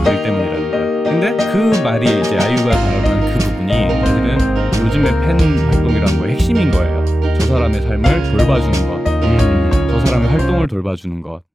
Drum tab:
CC |----------------|x---------------|----------------|----------------|
HH |----------------|--x-x-x-x-x-x-x-|x-x-x-x-x-x-x-x-|x-x-x-x-x-x-x-x-|
SD |--------o-o-oooo|----o-------o---|-o--o-------o---|-o--o-------o---|
BD |----------------|o-o-----o-o-----|o-o---o-o-------|o-o-----o-o-----|